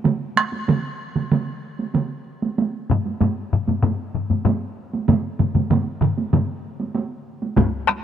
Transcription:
0, 0, Header, 1, 2, 480
1, 0, Start_track
1, 0, Tempo, 626305
1, 42, Time_signature, 4, 2, 24, 8
1, 6160, End_track
2, 0, Start_track
2, 0, Title_t, "Taiko and cinematic ensemble drums"
2, 37, Note_on_c, 9, 48, 70
2, 40, Note_on_c, 9, 47, 97
2, 114, Note_off_c, 9, 48, 0
2, 117, Note_off_c, 9, 47, 0
2, 279, Note_on_c, 9, 48, 51
2, 286, Note_on_c, 9, 37, 71
2, 356, Note_off_c, 9, 48, 0
2, 363, Note_off_c, 9, 37, 0
2, 400, Note_on_c, 9, 48, 54
2, 477, Note_off_c, 9, 48, 0
2, 523, Note_on_c, 9, 48, 68
2, 528, Note_on_c, 9, 47, 110
2, 599, Note_off_c, 9, 48, 0
2, 604, Note_off_c, 9, 47, 0
2, 886, Note_on_c, 9, 47, 73
2, 888, Note_on_c, 9, 48, 54
2, 963, Note_off_c, 9, 47, 0
2, 965, Note_off_c, 9, 48, 0
2, 1009, Note_on_c, 9, 47, 98
2, 1010, Note_on_c, 9, 48, 70
2, 1085, Note_off_c, 9, 47, 0
2, 1086, Note_off_c, 9, 48, 0
2, 1374, Note_on_c, 9, 48, 46
2, 1451, Note_off_c, 9, 48, 0
2, 1492, Note_on_c, 9, 47, 87
2, 1492, Note_on_c, 9, 48, 61
2, 1569, Note_off_c, 9, 47, 0
2, 1569, Note_off_c, 9, 48, 0
2, 1858, Note_on_c, 9, 48, 53
2, 1934, Note_off_c, 9, 48, 0
2, 1979, Note_on_c, 9, 48, 64
2, 2055, Note_off_c, 9, 48, 0
2, 2221, Note_on_c, 9, 45, 101
2, 2221, Note_on_c, 9, 48, 50
2, 2297, Note_off_c, 9, 45, 0
2, 2298, Note_off_c, 9, 48, 0
2, 2341, Note_on_c, 9, 48, 46
2, 2418, Note_off_c, 9, 48, 0
2, 2457, Note_on_c, 9, 48, 69
2, 2459, Note_on_c, 9, 45, 89
2, 2533, Note_off_c, 9, 48, 0
2, 2536, Note_off_c, 9, 45, 0
2, 2704, Note_on_c, 9, 45, 77
2, 2781, Note_off_c, 9, 45, 0
2, 2817, Note_on_c, 9, 48, 59
2, 2822, Note_on_c, 9, 45, 65
2, 2894, Note_off_c, 9, 48, 0
2, 2898, Note_off_c, 9, 45, 0
2, 2937, Note_on_c, 9, 48, 66
2, 2939, Note_on_c, 9, 45, 99
2, 3013, Note_off_c, 9, 48, 0
2, 3015, Note_off_c, 9, 45, 0
2, 3177, Note_on_c, 9, 45, 65
2, 3253, Note_off_c, 9, 45, 0
2, 3295, Note_on_c, 9, 45, 64
2, 3296, Note_on_c, 9, 48, 49
2, 3371, Note_off_c, 9, 45, 0
2, 3373, Note_off_c, 9, 48, 0
2, 3410, Note_on_c, 9, 45, 101
2, 3419, Note_on_c, 9, 48, 77
2, 3486, Note_off_c, 9, 45, 0
2, 3496, Note_off_c, 9, 48, 0
2, 3782, Note_on_c, 9, 48, 54
2, 3858, Note_off_c, 9, 48, 0
2, 3894, Note_on_c, 9, 47, 89
2, 3896, Note_on_c, 9, 45, 85
2, 3900, Note_on_c, 9, 48, 80
2, 3971, Note_off_c, 9, 47, 0
2, 3973, Note_off_c, 9, 45, 0
2, 3977, Note_off_c, 9, 48, 0
2, 4133, Note_on_c, 9, 47, 75
2, 4135, Note_on_c, 9, 45, 67
2, 4139, Note_on_c, 9, 48, 52
2, 4210, Note_off_c, 9, 47, 0
2, 4212, Note_off_c, 9, 45, 0
2, 4216, Note_off_c, 9, 48, 0
2, 4251, Note_on_c, 9, 45, 64
2, 4254, Note_on_c, 9, 47, 69
2, 4263, Note_on_c, 9, 48, 53
2, 4328, Note_off_c, 9, 45, 0
2, 4331, Note_off_c, 9, 47, 0
2, 4339, Note_off_c, 9, 48, 0
2, 4370, Note_on_c, 9, 45, 76
2, 4374, Note_on_c, 9, 47, 104
2, 4384, Note_on_c, 9, 48, 69
2, 4447, Note_off_c, 9, 45, 0
2, 4451, Note_off_c, 9, 47, 0
2, 4461, Note_off_c, 9, 48, 0
2, 4609, Note_on_c, 9, 45, 102
2, 4616, Note_on_c, 9, 47, 93
2, 4685, Note_off_c, 9, 45, 0
2, 4692, Note_off_c, 9, 47, 0
2, 4733, Note_on_c, 9, 48, 57
2, 4810, Note_off_c, 9, 48, 0
2, 4851, Note_on_c, 9, 45, 96
2, 4851, Note_on_c, 9, 48, 68
2, 4852, Note_on_c, 9, 47, 90
2, 4927, Note_off_c, 9, 48, 0
2, 4928, Note_off_c, 9, 45, 0
2, 4929, Note_off_c, 9, 47, 0
2, 5210, Note_on_c, 9, 48, 53
2, 5286, Note_off_c, 9, 48, 0
2, 5329, Note_on_c, 9, 48, 67
2, 5406, Note_off_c, 9, 48, 0
2, 5686, Note_on_c, 9, 48, 50
2, 5763, Note_off_c, 9, 48, 0
2, 5801, Note_on_c, 9, 45, 92
2, 5805, Note_on_c, 9, 41, 106
2, 5807, Note_on_c, 9, 48, 65
2, 5878, Note_off_c, 9, 45, 0
2, 5881, Note_off_c, 9, 41, 0
2, 5883, Note_off_c, 9, 48, 0
2, 6038, Note_on_c, 9, 37, 65
2, 6046, Note_on_c, 9, 48, 46
2, 6115, Note_off_c, 9, 37, 0
2, 6123, Note_off_c, 9, 48, 0
2, 6160, End_track
0, 0, End_of_file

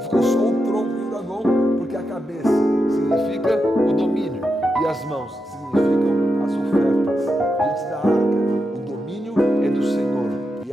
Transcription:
0, 0, Header, 1, 2, 480
1, 0, Start_track
1, 0, Tempo, 659341
1, 1786, Time_signature, 4, 2, 24, 8
1, 7740, End_track
2, 0, Start_track
2, 0, Title_t, "Upright piano"
2, 0, Program_c, 0, 0
2, 90, Note_on_c, 0, 58, 66
2, 95, Note_on_c, 0, 61, 60
2, 102, Note_on_c, 0, 65, 64
2, 109, Note_on_c, 0, 67, 60
2, 114, Note_on_c, 0, 71, 69
2, 162, Note_on_c, 0, 72, 76
2, 167, Note_off_c, 0, 71, 0
2, 779, Note_off_c, 0, 58, 0
2, 782, Note_off_c, 0, 61, 0
2, 785, Note_off_c, 0, 65, 0
2, 789, Note_off_c, 0, 67, 0
2, 815, Note_off_c, 0, 72, 0
2, 1052, Note_on_c, 0, 58, 67
2, 1056, Note_on_c, 0, 61, 62
2, 1063, Note_on_c, 0, 65, 62
2, 1068, Note_on_c, 0, 67, 59
2, 1076, Note_on_c, 0, 72, 70
2, 1241, Note_off_c, 0, 58, 0
2, 1243, Note_off_c, 0, 61, 0
2, 1247, Note_off_c, 0, 65, 0
2, 1249, Note_off_c, 0, 67, 0
2, 1253, Note_off_c, 0, 72, 0
2, 1776, Note_on_c, 0, 57, 70
2, 1782, Note_on_c, 0, 61, 67
2, 1788, Note_on_c, 0, 64, 73
2, 1793, Note_on_c, 0, 66, 62
2, 1799, Note_on_c, 0, 68, 76
2, 2264, Note_on_c, 0, 76, 59
2, 2267, Note_off_c, 0, 64, 0
2, 2269, Note_on_c, 0, 71, 54
2, 2270, Note_off_c, 0, 66, 0
2, 2273, Note_off_c, 0, 68, 0
2, 2462, Note_off_c, 0, 57, 0
2, 2465, Note_off_c, 0, 61, 0
2, 2493, Note_off_c, 0, 76, 0
2, 2496, Note_off_c, 0, 71, 0
2, 2506, Note_on_c, 0, 73, 68
2, 2510, Note_on_c, 0, 68, 58
2, 2642, Note_off_c, 0, 73, 0
2, 2644, Note_off_c, 0, 68, 0
2, 2647, Note_on_c, 0, 69, 55
2, 2653, Note_on_c, 0, 64, 51
2, 2733, Note_on_c, 0, 57, 60
2, 2739, Note_on_c, 0, 61, 57
2, 2746, Note_on_c, 0, 63, 54
2, 2750, Note_on_c, 0, 66, 60
2, 2755, Note_on_c, 0, 71, 62
2, 2876, Note_off_c, 0, 69, 0
2, 2879, Note_off_c, 0, 64, 0
2, 3037, Note_off_c, 0, 57, 0
2, 3040, Note_off_c, 0, 61, 0
2, 3043, Note_off_c, 0, 63, 0
2, 3045, Note_off_c, 0, 66, 0
2, 3047, Note_off_c, 0, 71, 0
2, 3223, Note_on_c, 0, 75, 69
2, 3357, Note_off_c, 0, 75, 0
2, 3368, Note_on_c, 0, 78, 69
2, 3459, Note_off_c, 0, 78, 0
2, 3461, Note_on_c, 0, 83, 65
2, 3687, Note_off_c, 0, 83, 0
2, 4173, Note_on_c, 0, 56, 74
2, 4179, Note_on_c, 0, 61, 73
2, 4186, Note_on_c, 0, 63, 63
2, 4191, Note_on_c, 0, 65, 69
2, 4196, Note_on_c, 0, 70, 78
2, 4861, Note_off_c, 0, 56, 0
2, 4864, Note_off_c, 0, 61, 0
2, 4867, Note_off_c, 0, 63, 0
2, 4870, Note_off_c, 0, 65, 0
2, 4872, Note_off_c, 0, 70, 0
2, 4895, Note_on_c, 0, 56, 68
2, 4900, Note_on_c, 0, 61, 72
2, 4907, Note_on_c, 0, 63, 68
2, 4911, Note_on_c, 0, 65, 67
2, 4918, Note_on_c, 0, 70, 81
2, 5083, Note_off_c, 0, 56, 0
2, 5085, Note_off_c, 0, 61, 0
2, 5088, Note_off_c, 0, 63, 0
2, 5090, Note_off_c, 0, 65, 0
2, 5094, Note_off_c, 0, 70, 0
2, 5148, Note_on_c, 0, 73, 60
2, 5154, Note_on_c, 0, 68, 52
2, 5283, Note_off_c, 0, 73, 0
2, 5286, Note_off_c, 0, 68, 0
2, 5294, Note_on_c, 0, 75, 67
2, 5298, Note_on_c, 0, 70, 56
2, 5384, Note_off_c, 0, 75, 0
2, 5386, Note_off_c, 0, 70, 0
2, 5386, Note_on_c, 0, 77, 58
2, 5392, Note_on_c, 0, 72, 55
2, 5522, Note_off_c, 0, 77, 0
2, 5525, Note_off_c, 0, 72, 0
2, 5528, Note_on_c, 0, 80, 58
2, 5530, Note_on_c, 0, 75, 54
2, 5757, Note_off_c, 0, 80, 0
2, 5758, Note_off_c, 0, 75, 0
2, 5850, Note_on_c, 0, 56, 73
2, 5856, Note_on_c, 0, 59, 58
2, 5864, Note_on_c, 0, 63, 65
2, 5870, Note_on_c, 0, 66, 68
2, 5876, Note_on_c, 0, 70, 82
2, 6213, Note_off_c, 0, 56, 0
2, 6216, Note_off_c, 0, 59, 0
2, 6219, Note_off_c, 0, 63, 0
2, 6222, Note_off_c, 0, 66, 0
2, 6226, Note_off_c, 0, 70, 0
2, 6813, Note_on_c, 0, 56, 71
2, 6817, Note_on_c, 0, 61, 73
2, 6823, Note_on_c, 0, 63, 71
2, 6832, Note_on_c, 0, 65, 71
2, 6836, Note_on_c, 0, 71, 85
2, 7501, Note_off_c, 0, 56, 0
2, 7503, Note_off_c, 0, 61, 0
2, 7506, Note_off_c, 0, 63, 0
2, 7510, Note_off_c, 0, 65, 0
2, 7513, Note_off_c, 0, 71, 0
2, 7740, End_track
0, 0, End_of_file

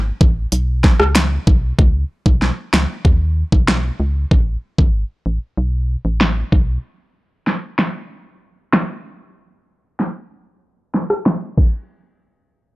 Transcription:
0, 0, Header, 1, 3, 480
1, 0, Start_track
1, 0, Tempo, 631579
1, 1357, Time_signature, 4, 2, 24, 8
1, 9691, End_track
2, 0, Start_track
2, 0, Title_t, "FM bass"
2, 0, Program_c, 0, 39
2, 0, Note_on_c, 0, 32, 91
2, 91, Note_off_c, 0, 32, 0
2, 158, Note_on_c, 0, 33, 92
2, 354, Note_off_c, 0, 33, 0
2, 397, Note_on_c, 0, 35, 99
2, 691, Note_off_c, 0, 35, 0
2, 757, Note_on_c, 0, 37, 92
2, 1052, Note_off_c, 0, 37, 0
2, 1118, Note_on_c, 0, 35, 93
2, 1314, Note_off_c, 0, 35, 0
2, 1358, Note_on_c, 0, 37, 110
2, 1554, Note_off_c, 0, 37, 0
2, 1716, Note_on_c, 0, 35, 94
2, 1913, Note_off_c, 0, 35, 0
2, 2079, Note_on_c, 0, 37, 99
2, 2176, Note_off_c, 0, 37, 0
2, 2317, Note_on_c, 0, 39, 91
2, 2611, Note_off_c, 0, 39, 0
2, 2678, Note_on_c, 0, 35, 94
2, 2972, Note_off_c, 0, 35, 0
2, 3037, Note_on_c, 0, 37, 96
2, 3233, Note_off_c, 0, 37, 0
2, 3277, Note_on_c, 0, 33, 99
2, 3474, Note_off_c, 0, 33, 0
2, 3636, Note_on_c, 0, 32, 97
2, 3833, Note_off_c, 0, 32, 0
2, 3997, Note_on_c, 0, 33, 89
2, 4095, Note_off_c, 0, 33, 0
2, 4237, Note_on_c, 0, 35, 100
2, 4531, Note_off_c, 0, 35, 0
2, 4597, Note_on_c, 0, 33, 99
2, 4891, Note_off_c, 0, 33, 0
2, 4958, Note_on_c, 0, 35, 95
2, 5154, Note_off_c, 0, 35, 0
2, 9691, End_track
3, 0, Start_track
3, 0, Title_t, "Drums"
3, 158, Note_on_c, 9, 36, 105
3, 234, Note_off_c, 9, 36, 0
3, 396, Note_on_c, 9, 42, 80
3, 472, Note_off_c, 9, 42, 0
3, 638, Note_on_c, 9, 36, 94
3, 638, Note_on_c, 9, 38, 71
3, 714, Note_off_c, 9, 36, 0
3, 714, Note_off_c, 9, 38, 0
3, 757, Note_on_c, 9, 37, 96
3, 833, Note_off_c, 9, 37, 0
3, 876, Note_on_c, 9, 42, 77
3, 878, Note_on_c, 9, 26, 105
3, 878, Note_on_c, 9, 38, 125
3, 952, Note_off_c, 9, 42, 0
3, 954, Note_off_c, 9, 26, 0
3, 954, Note_off_c, 9, 38, 0
3, 1118, Note_on_c, 9, 36, 97
3, 1194, Note_off_c, 9, 36, 0
3, 1358, Note_on_c, 9, 36, 119
3, 1434, Note_off_c, 9, 36, 0
3, 1716, Note_on_c, 9, 36, 86
3, 1792, Note_off_c, 9, 36, 0
3, 1838, Note_on_c, 9, 38, 64
3, 1914, Note_off_c, 9, 38, 0
3, 2079, Note_on_c, 9, 26, 85
3, 2079, Note_on_c, 9, 38, 109
3, 2155, Note_off_c, 9, 26, 0
3, 2155, Note_off_c, 9, 38, 0
3, 2317, Note_on_c, 9, 36, 91
3, 2393, Note_off_c, 9, 36, 0
3, 2678, Note_on_c, 9, 36, 82
3, 2754, Note_off_c, 9, 36, 0
3, 2798, Note_on_c, 9, 38, 119
3, 2799, Note_on_c, 9, 26, 96
3, 2874, Note_off_c, 9, 38, 0
3, 2875, Note_off_c, 9, 26, 0
3, 3277, Note_on_c, 9, 36, 112
3, 3353, Note_off_c, 9, 36, 0
3, 3636, Note_on_c, 9, 36, 93
3, 3712, Note_off_c, 9, 36, 0
3, 4717, Note_on_c, 9, 38, 116
3, 4718, Note_on_c, 9, 26, 95
3, 4793, Note_off_c, 9, 38, 0
3, 4794, Note_off_c, 9, 26, 0
3, 4958, Note_on_c, 9, 36, 88
3, 5034, Note_off_c, 9, 36, 0
3, 5677, Note_on_c, 9, 38, 66
3, 5753, Note_off_c, 9, 38, 0
3, 5918, Note_on_c, 9, 26, 86
3, 5918, Note_on_c, 9, 38, 103
3, 5994, Note_off_c, 9, 26, 0
3, 5994, Note_off_c, 9, 38, 0
3, 6637, Note_on_c, 9, 38, 114
3, 6638, Note_on_c, 9, 26, 101
3, 6713, Note_off_c, 9, 38, 0
3, 6714, Note_off_c, 9, 26, 0
3, 7598, Note_on_c, 9, 38, 63
3, 7674, Note_off_c, 9, 38, 0
3, 8317, Note_on_c, 9, 38, 68
3, 8393, Note_off_c, 9, 38, 0
3, 8436, Note_on_c, 9, 37, 88
3, 8512, Note_off_c, 9, 37, 0
3, 8558, Note_on_c, 9, 38, 117
3, 8559, Note_on_c, 9, 26, 92
3, 8634, Note_off_c, 9, 38, 0
3, 8635, Note_off_c, 9, 26, 0
3, 8797, Note_on_c, 9, 36, 102
3, 8797, Note_on_c, 9, 49, 84
3, 8873, Note_off_c, 9, 36, 0
3, 8873, Note_off_c, 9, 49, 0
3, 9691, End_track
0, 0, End_of_file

